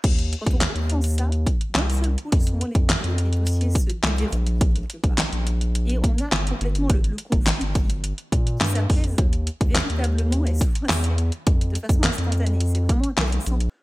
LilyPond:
<<
  \new Staff \with { instrumentName = "Sub bass" } { \clef bass \time 4/4 \key g \phrygian \tempo 4 = 105 ees,8. ees,8 ees,4.~ ees,16 c,4 | f,8. f,8 f,4.~ f,16 c,8 bes,,8~ | bes,,8. bes,,8 bes,,4.~ bes,,16 g,,8 g,,8~ | g,,8. g,,8 g,,4~ g,,16 bes,8 g,8 f,8 |
ees,8. ees,8 ees,4.~ ees,16 fes,4 | f,8. f,8 f,4.~ f,16 ces,8 bes,,8 | }
  \new DrumStaff \with { instrumentName = "Drums" } \drummode { \time 4/4 <cymc hh bd>16 hh16 hh16 <hh bd>16 <hc hh sn>16 hh16 hh16 hh16 hh16 hh16 <hh bd>16 hh16 <hc hh sn>16 hh16 hh16 hh16 | <hh bd>16 hh16 hh16 <hh bd>16 <hc hh sn>16 hh16 hh16 hh16 hh16 hh16 <hh bd>16 hh16 <hc hh sn>16 hh16 hh16 hh16 | <hh bd>16 hh16 hh16 <hh bd>16 <hc hh sn>16 hh16 hh16 hh16 hh16 hh16 <hh bd>16 hh16 <hc hh sn>16 hh16 hh16 hh16 | <hh bd>16 hh16 hh16 <hh bd>16 <hc hh sn>16 hh16 <hh bd>16 hh16 hh16 hh16 <hh bd>16 hh16 <hc hh sn>16 hh16 <hho bd>16 hh16 |
<hh bd>16 hh16 hh16 <hh bd>16 <hc hh sn>16 hh16 hh16 hh16 hh16 hh16 <hh bd>16 hh16 <hc hh sn>16 hh16 hh16 hh16 | <hh bd>16 hh16 hh16 <hh bd>16 <hc hh sn>16 hh16 hh16 hh16 hh16 hh16 <hh bd>16 hh16 <hc hh sn>16 hh16 hh16 hh16 | }
>>